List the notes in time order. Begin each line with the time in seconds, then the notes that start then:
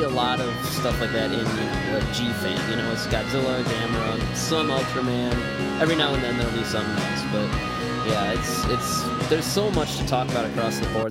0.08 D#2 C#5, open hi-hat
0.20 F#3 B3 D#4 A#4 D#5
0.36 B1, snare
0.48 muted clean electric guitar stroke
0.64 G#1, snare
0.77 snare
0.90 C#2 C#3 G#3 C#4 F#5, kick, open hi-hat
1.03 muted clean electric guitar stroke
1.16 C#2 F#3 C#4 F#4 G#4, open hi-hat
1.44 C#2, muted clean electric guitar stroke, snare, open hi-hat
1.49 G#5
1.57 F#3 C#4 F#4 G#4
1.72 B1 C#3 G#3 C#4, kick, open hi-hat
1.86 F#3 C#4 F#4 G#4
2.01 C#2 F#5, kick, open hi-hat
2.27 F#2, open hi-hat
2.41 F#3 C#4 F#4 G#4
2.55 C#2 C#3 G#3 C#4 F#5, snare, open hi-hat
2.68 muted clean electric guitar stroke
2.83 A#1, open hi-hat
3.09 B1 B2 F#3 B3 F5, kick, open hi-hat
3.23 muted clean electric guitar stroke
3.37 B1 F#3 B3 D#4 A#4, snare, open hi-hat
3.64 B1 D#5, muted clean electric guitar stroke, snare, open hi-hat
3.79 F#3 B3 D#4 A#4
3.92 G#1 B2 F#3 B3 D#5, kick, open hi-hat
4.06 F#3 B3 D#4 A#4
4.21 B1, muted clean electric guitar stroke, kick, open hi-hat
4.48 D#2, open hi-hat
4.62 F#3 B3 D#4 A#4
4.75 B1 B2 F#3 B3, snare, open hi-hat
4.89 muted clean electric guitar stroke
5.03 B1, open hi-hat
5.30 C#2 C#3 G#3 C#4, kick, open hi-hat
5.35 C#5
5.45 muted clean electric guitar stroke
5.58 C#2 F#3 C#4 F#4 G#4, snare, open hi-hat
5.85 C#2, muted clean electric guitar stroke, snare, open hi-hat
6.00 F#3 C#4 F#4 G#4
6.13 B1 C#3 G#3 C#4 F5, kick, open hi-hat
6.28 F#3 C#4 F#4 G#4, snare
6.41 C#2 F#5, muted clean electric guitar stroke, kick, open hi-hat
6.69 F#2, open hi-hat
6.83 F#3 C#4 F#4 G#4
6.95 C#2 C#3 G#3 C#4 G#5, snare, open hi-hat
7.10 muted clean electric guitar stroke
7.25 C#2, open hi-hat
7.39 C#5
7.51 B1 B2 F#3 B3 D#5, kick, open hi-hat
7.65 muted clean electric guitar stroke
7.78 B1 F#3 B3 D#4 A#4, snare, open hi-hat
8.06 B1, muted clean electric guitar stroke, snare, open hi-hat
8.19 F#3 B3 D#4 A#4
8.34 G#1 B2 F#3 B3, kick, open hi-hat
8.47 F#3 B3 D#4 A#4
8.61 B1, muted clean electric guitar stroke, kick, open hi-hat
8.91 D#2, open hi-hat
9.03 F#3 B3 D#4 A#4
9.17 B1 B2 F#3 B3, snare, open hi-hat
9.32 muted clean electric guitar stroke
9.46 C2, open hi-hat
9.72 C#2 C#3 G#3 C#4, kick, crash
9.99 C#2 G#3, kick, open hi-hat
10.27 C#2 C#4, snare, open hi-hat
10.54 C#2 G#3 C#4 F4, open hi-hat
10.58 C#3 G#5
10.82 C#2 C#4 D#5, kick, open hi-hat
10.99 C#5